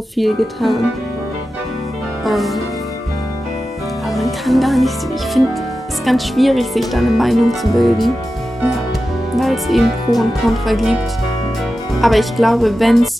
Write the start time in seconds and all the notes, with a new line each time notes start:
0.25 D3 F#3 B3 G4
0.58 G2 F#3 G3 B3 D4 F#4 B4
0.81 A3 B3 D4 F#4 G4 B4 D5 F#5
0.93 D2 G2 F#3 B3 D4 F#4 G4 D5
1.16 A3 B3 D4 G4
1.30 G2 F#3 B3 D4 A4
1.52 G3 D4 F#4 G4 B4 D5 F#5
1.65 D2 G2 F#3 B3 D4
1.90 F#3 B3 D4 A4
2.00 D3 E3 A3 C4 F4 G4 A4 C5 D5 F5
2.24 A3 C4 D4 E4 F4
2.35 D2 D3 A3 C4 F4
2.58 A3 B3 D4 F4 G4 A4 B4 F5
2.70 G3 B3 F4 A4
3.06 D2 F3 G3 B3 D4 F4 G4 A4
3.41 C3 F#3 G3 B3 D4 E4 B4
3.77 D2 C3 F#3 B3 E4 G4 D5
4.01 D4 G4 B4 E5
4.13 C3 F#3 B3 E4 G4 D5
4.17 E4
4.35 G3 D4 E4 C5
4.48 D2 C3 F#3 B3 D4 E4
4.72 G3 D4 E4 B4
4.84 A2 G3 A3 C4 E4 G4 C5
5.08 B3 E4 G4 D5
5.19 D2 A2 G3 C4 E4 G4 A4 C5 E5
5.42 F#3 A3 C4 D#4 A4 C5 F#5
5.54 D3 F#3 C4 D#4
5.89 D2 D3 F#3 C4 D#4 F#4 C5 D5 D#5
6.14 D#3 A3 C4 F#4
6.24 G1 D3 G3 A3 B3 F#4 G4 A4, kick, open hi-hat
6.49 F#3 B3 D4 A4
6.60 G3 B3 F#4 A4, closed hi-hat
6.76 A4
6.82 F#1 A3 D4 F#4 B4, snare, ride
6.95 D2 G3 B3 F#4 A4
7.18 F#3 A3 B3 D4
7.31 F#3 G3 B3 D4 F#4 A4, closed hi-hat
7.53 E3 A3 C#4 F#4 A4 C#5 E5 F#5, muted upright bass stroke
7.65 F#2 E3 G#3 A3 C#4 E4, kick, open hi-hat
8.01 C#2 F#2 E3 A3 C#4, closed hi-hat
8.23 open hi-hat
8.36 B1 B2 F#3 A3, kick, open hi-hat
8.40 D#4
8.60 A4 B4 D#5 F#5
8.72 B2 F#3 A3 D#4, closed hi-hat
8.86 F#4
8.94 D3 B3 F#4 G4, kick, ride
9.06 E2 E3 G3 B3 D4 F#4
9.41 E3 G3 D4 F#4 A4, closed hi-hat
9.65 D#2, open hi-hat
9.77 B1 E3 G3 D4 F#4 G4 B4 D5 E5 F#5, kick, open hi-hat
10.13 D3 E3 G3 B3 D4 F#4 G4, snare, closed hi-hat
10.35 A#4 C#5 E5 F#5, muted upright bass stroke, kick, open hi-hat
10.47 F#1 F#2 E3 A#3 C#4 G#4, kick, open hi-hat
10.72 F#3 C#4 E4 A#4
10.83 F#2 E3 A#3 C#4 A#4 C#5 E5 F#5, closed hi-hat
11.06 open hi-hat
11.18 A#1 F#2 E3 A#3 C#4 E4 F#4 C#5, kick, open hi-hat
11.41 G#3 A#3 C#4 E4
11.53 F#2 E3 F#3 A#3 C#4 E4 A#4 C#5 E5 F#5, closed hi-hat
11.77 E3 A#3 C#4 F#4, muted upright bass stroke, open hi-hat
11.89 B1 B2 E3 F#3 A3 B3 C4 D4 F#4 G4, kick, open hi-hat
12.05 G#4
12.12 F#3 B3 D4 A4 B4 D5 F#5 A5, kick, ride
12.25 B2 F#3 A3 D4
12.48 open hi-hat
12.60 F#1 B2 F#3 A3 B3 D4 F#4, kick, open hi-hat
12.83 B4 D5 F#5 B5
12.94 B2 F#3 A3 D4, closed hi-hat
12.99 F#3 B3 D4 A4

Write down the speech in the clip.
viel getan. Ähm, aber man kann gar nicht, ich finde es ganz schwierig, sich da eine Meinung zu bilden, Ja. weil es eben Pro und Contra gibt. Aber ich glaube, wenn es